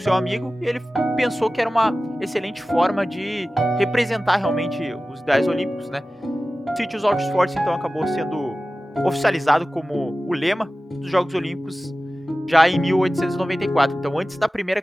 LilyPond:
<<
  \new Staff \with { instrumentName = "Felt piano" } { \time 4/4 \key b \lydian \tempo 4 = 67 << { dis''4 fis''2 eis''4 | fis''4 d''4 cis''4. eis''8 | fis''8 gis''8 fis''4 eis''4. r8 | \key des \major r4. ees'8 des'8 f'8 aes'4 | } \\ { fis'4 dis''2 r4 | d''2 fis'2 | cis''2 gis'2 | r2 f2 | } >> }
  \new Staff \with { instrumentName = "Felt piano" } { \time 4/4 \key b \lydian b,4 <b cis' dis'>4 <b cis' dis'>4 <b cis' dis'>4 | b,4 <b d'>4 <b cis' d'>4 <b cis' d'>4 | cis4 <gis cis' fis'>4 cis4 <gis cis' eis'>4 | \key des \major des8 des8 des8 des8 des4 des4 | }
>>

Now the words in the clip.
seu amigo e ele pensou que era uma excelente forma de representar realmente os ideais olímpicos, né? Sítios Altos Fortes, então, acabou sendo oficializado como o lema dos Jogos Olímpicos já em 1894. Então, antes da primeira